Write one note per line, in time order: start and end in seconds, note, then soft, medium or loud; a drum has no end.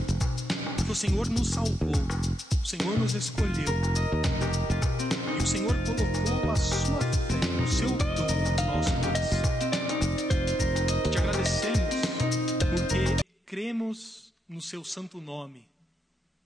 0.00 1.06 C4 medium
0.00 1.06 D#4 medium
0.00 0.30 F4 medium
0.09 0.17 F1 loud
0.09 shaker soft
0.21 kick medium
0.21 darbuka ka soft
0.21 darbuka tek medium
0.21 darbuka dum medium
0.21 shaker medium
0.38 shaker soft
0.50 snare medium
0.50 shaker soft
0.67 darbuka ka medium
0.78 0.90 F1 loud
0.78 darbuka ka soft
0.78 shaker medium
0.95 shaker soft
1.07 1.29 F1 medium
1.07 kick loud
1.07 shaker soft
1.24 shaker soft
1.36 1.73 F1 medium
1.36 kick medium
1.36 shaker medium
1.52 darbuka ka soft
1.52 shaker soft
1.66 shaker soft
1.81 1.90 D#2 medium
1.94 2.31 F1 medium
1.94 kick loud
1.94 darbuka ka medium
1.94 shaker medium
2.10 darbuka tek medium
2.10 shaker soft
2.23 shaker soft
2.39 shaker soft
2.52 kick loud
2.52 shaker medium
2.68 shaker soft
2.80 snare medium
2.80 shaker soft
2.96 darbuka dum medium
3.09 shaker medium
3.26 shaker soft
3.38 3.59 F1 medium
3.38 4.70 F4 medium
3.38 kick loud
3.38 shaker soft
3.54 shaker soft
3.67 4.04 F1 medium
3.67 5.79 A#4 medium
3.67 shaker medium
3.83 darbuka ka soft
3.83 shaker soft
3.96 5.74 D#5 medium
3.96 shaker soft
4.12 4.21 D#2 medium
4.24 4.62 F1 medium
4.24 kick loud
4.24 snare medium
4.24 darbuka ka medium
4.24 darbuka dum medium
4.24 shaker medium
4.41 6.72 G4 medium
4.41 darbuka tek medium
4.41 shaker soft
4.53 shaker soft
4.70 4.78 F1 loud
4.70 5.69 F4 medium
4.70 shaker soft
4.82 kick loud
4.82 darbuka ka soft
4.82 darbuka tek medium
4.82 darbuka dum medium
4.82 shaker medium
4.99 7.29 C4 medium
4.99 shaker soft
5.11 snare medium
5.11 shaker soft
5.27 7.58 D#4 medium
5.27 darbuka ka soft
5.40 5.51 F1 loud
5.40 darbuka ka medium
5.40 shaker medium
5.57 shaker soft
5.69 5.90 F1 loud
5.69 7.00 F4 medium
5.69 kick loud
5.69 shaker soft
5.86 shaker soft
5.98 6.35 F1 medium
5.98 8.10 A#4 medium
5.98 kick medium
5.98 shaker medium
6.14 darbuka ka soft
6.14 shaker soft
6.26 8.05 D#5 medium
6.26 shaker soft
6.43 6.52 D#2 medium
6.55 6.93 F1 medium
6.55 kick loud
6.55 darbuka ka medium
6.55 shaker medium
6.72 9.03 G4 medium
6.72 darbuka tek medium
6.72 shaker soft
6.85 shaker soft
7.01 8.00 F4 medium
7.01 darbuka dum medium
7.01 shaker soft
7.13 kick loud
7.13 shaker medium
7.29 7.38 F1 loud
7.29 9.60 C4 medium
7.29 shaker soft
7.42 7.63 F2 medium
7.42 snare medium
7.42 shaker soft
7.59 9.89 D#4 medium
7.59 darbuka dum medium
7.71 7.92 C2 medium
7.71 kick medium
7.71 shaker medium
7.88 shaker soft
8.00 8.21 F1 medium
8.00 9.32 F4 medium
8.00 8.54 D#5 loud
8.00 kick loud
8.00 closed hi-hat medium
8.00 shaker soft
8.16 closed hi-hat soft
8.16 shaker soft
8.28 8.66 F1 medium
8.28 10.41 A#4 medium
8.28 shaker medium
8.46 darbuka ka soft
8.46 shaker soft
8.58 10.36 D#5 medium
8.58 9.17 F5 loud
8.58 closed hi-hat medium
8.58 shaker soft
8.74 8.82 D#2 medium
8.86 9.23 F1 medium
8.86 kick loud
8.86 snare medium
8.86 darbuka ka medium
8.86 darbuka dum medium
8.86 shaker medium
9.03 11.33 G4 medium
9.03 closed hi-hat soft
9.03 darbuka tek medium
9.03 shaker soft
9.15 9.72 D#5 loud
9.15 closed hi-hat medium
9.15 shaker soft
9.32 9.40 F1 loud
9.32 10.31 F4 medium
9.32 shaker soft
9.44 kick loud
9.44 darbuka ka soft
9.44 darbuka tek medium
9.44 darbuka dum medium
9.44 shaker medium
9.61 11.91 C4 medium
9.61 closed hi-hat soft
9.61 shaker soft
9.72 10.32 D5 medium
9.72 snare medium
9.72 closed hi-hat medium
9.72 shaker soft
9.89 12.19 D#4 medium
9.89 closed hi-hat soft
9.89 darbuka ka medium
10.01 10.13 F1 medium
10.01 darbuka ka soft
10.01 shaker medium
10.18 closed hi-hat soft
10.18 shaker soft
10.30 10.52 F1 medium
10.30 11.62 F4 medium
10.30 11.49 C5 medium
10.30 kick loud
10.30 closed hi-hat medium
10.30 shaker soft
10.47 closed hi-hat soft
10.47 shaker soft
10.59 10.96 F1 medium
10.59 12.71 A#4 medium
10.59 kick medium
10.59 shaker medium
10.76 closed hi-hat soft
10.76 darbuka ka soft
10.76 shaker soft
10.88 12.67 D#5 medium
10.88 closed hi-hat medium
10.88 shaker soft
11.05 11.13 D#2 medium
11.05 closed hi-hat soft
11.17 11.54 F1 medium
11.17 kick loud
11.17 darbuka ka medium
11.17 shaker medium
11.33 13.22 G4 medium
11.33 closed hi-hat soft
11.33 darbuka tek medium
11.33 shaker soft
11.46 12.28 D#5 medium
11.46 closed hi-hat medium
11.46 shaker soft
11.62 12.60 F4 medium
11.62 closed hi-hat soft
11.62 shaker soft
11.75 kick medium
11.75 shaker medium
11.91 13.22 C4 medium
11.91 closed hi-hat soft
11.91 shaker soft
12.03 snare medium
12.03 closed hi-hat medium
12.03 shaker soft
12.20 13.22 D#4 medium
12.20 closed hi-hat soft
12.20 darbuka dum medium
12.32 shaker medium
12.48 closed hi-hat soft
12.48 shaker soft
12.60 12.82 F1 medium
12.60 13.22 F4 medium
12.60 13.15 C5 medium
12.60 kick loud
12.60 closed hi-hat medium
12.60 shaker soft
12.77 closed hi-hat soft
12.77 shaker soft
12.90 13.22 F1 medium
12.90 13.22 A#4 medium
12.90 shaker medium
13.06 darbuka ka medium
13.06 shaker soft
13.18 closed hi-hat medium
13.18 shaker soft